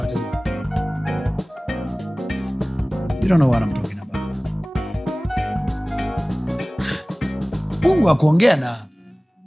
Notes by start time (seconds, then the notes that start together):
0.02 C4 F#4 A#4 D#5, kick, closed hi-hat
0.14 C4 D#4 F#4 A#4 D#5, snare
0.33 muted clean electric guitar stroke, kick
0.45 G#2 F#3 A#3 C4 F#4 A#4 D#5, kick, snare, closed hi-hat
0.64 G1, muted clean electric guitar stroke, closed hi-hat
0.76 G#1 G#2 D#3, kick, closed hi-hat
0.95 A#3 C4, closed hi-hat
1.07 F#3 A#3 C4 F#4 A#4 D#5, closed hi-hat
1.25 G#1, kick, closed hi-hat
1.38 muted clean electric guitar stroke, snare
1.56 muted clean electric guitar stroke, closed hi-hat
1.68 B1 F#3 A#3 C4 F#4 A#4 D#5, closed hi-hat
1.87 muted clean electric guitar stroke, snare, closed hi-hat
1.99 G#2 D#3, muted clean electric guitar stroke, closed hi-hat
2.17 F#3 A#3 C4, muted clean electric guitar stroke, snare, closed hi-hat
2.30 C2 A#3 C4 F#4 A#4 D#5, open hi-hat
2.48 muted clean electric guitar stroke, closed hi-hat
2.60 C2, muted clean electric guitar stroke, snare
2.79 muted clean electric guitar stroke, kick
2.91 G#1 F#3 A#3 C4, snare, closed hi-hat
3.09 C4 F#4 A#4 D#5, kick, closed hi-hat
3.22 G#1, kick, closed hi-hat
3.40 closed hi-hat
3.52 C4 F#4 A#4 D#5, kick, closed hi-hat
3.70 C2 D#4, closed hi-hat
3.84 muted clean electric guitar stroke, snare
4.02 muted clean electric guitar stroke, closed hi-hat
4.14 C2 C4 D#4 F#4 A#4 D#5, closed hi-hat
4.32 muted clean electric guitar stroke, snare, closed hi-hat
4.44 G#1, muted clean electric guitar stroke, closed hi-hat
4.63 F#4, muted clean electric guitar stroke, closed hi-hat
4.75 G#2 C4 F#4 A#4 F5, kick, open hi-hat
4.94 C4 F#4 A#4 D#5, kick, closed hi-hat
5.05 C4 D#4 F#4 A#4 D#5, snare
5.25 muted clean electric guitar stroke, kick
5.37 G#2 C4 F#4 A#4 D#5, kick, snare, closed hi-hat
5.55 G1, muted clean electric guitar stroke, closed hi-hat
5.67 G#1, kick, snare
5.87 snare
5.98 C4 F#4 A#4 D#5, snare
6.17 G#1, snare
6.29 B1, muted clean electric guitar stroke, snare
6.47 muted clean electric guitar stroke, snare
6.59 C4 F#4 A#4 D#5, snare
6.78 C2, muted clean electric guitar stroke, snare
6.91 muted clean electric guitar stroke, snare
7.09 muted clean electric guitar stroke, snare
7.21 C2 C4 F#4 A#4 D#5, snare
7.40 muted clean electric guitar stroke, snare
7.52 G#1, muted clean electric guitar stroke, snare
7.70 muted clean electric guitar stroke, snare
7.82 G#1 F#3 A#3 C4 F#4 A#4 D#5, kick, crash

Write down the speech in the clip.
wateja. You don't know what I'm talking about. Mungu akuongea na